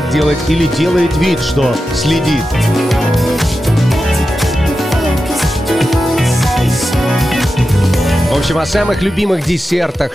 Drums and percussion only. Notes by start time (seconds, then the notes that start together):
0.22 kick, crash
0.35 closed hi-hat
0.47 kick, closed hi-hat
0.60 snare, closed hi-hat
0.72 snare, clap
0.86 closed hi-hat
0.98 closed hi-hat
1.11 kick, snare, closed hi-hat
1.24 closed hi-hat
1.37 closed hi-hat
1.49 kick, closed hi-hat
1.62 closed hi-hat
1.74 snare, clap
1.87 snare, closed hi-hat
1.99 open hi-hat
2.13 closed hi-hat
2.25 closed hi-hat
2.38 closed hi-hat
2.50 kick, closed hi-hat
2.63 closed hi-hat
2.75 snare, clap
2.89 closed hi-hat
3.01 closed hi-hat
3.14 kick, closed hi-hat
3.26 closed hi-hat
3.40 closed hi-hat
3.52 kick, closed hi-hat
3.65 kick, closed hi-hat
3.77 snare, clap
3.90 snare, closed hi-hat
4.02 open hi-hat
4.16 closed hi-hat
4.28 kick, closed hi-hat
4.41 closed hi-hat
4.54 kick, closed hi-hat
4.66 closed hi-hat
4.78 snare, clap
4.92 closed hi-hat
5.04 closed hi-hat
5.17 kick, closed hi-hat
5.30 closed hi-hat
5.44 closed hi-hat
5.55 kick, closed hi-hat
5.69 closed hi-hat
5.81 snare, clap
5.93 closed hi-hat
6.06 open hi-hat
6.19 closed hi-hat
6.31 closed hi-hat
6.45 closed hi-hat
6.57 kick, closed hi-hat
6.70 snare, closed hi-hat
6.83 snare, clap
6.95 closed hi-hat
7.08 open hi-hat
7.21 kick, snare, closed hi-hat
7.33 closed hi-hat
7.47 closed hi-hat
7.59 kick, closed hi-hat
7.71 kick, closed hi-hat
7.84 snare, clap
7.96 closed hi-hat
8.09 kick, open hi-hat
8.22 closed hi-hat
8.35 kick, snare, clap
8.72 kick, clap, crash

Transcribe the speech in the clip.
делать, или делает вид, что следит. В общем, о самых любимых десертах,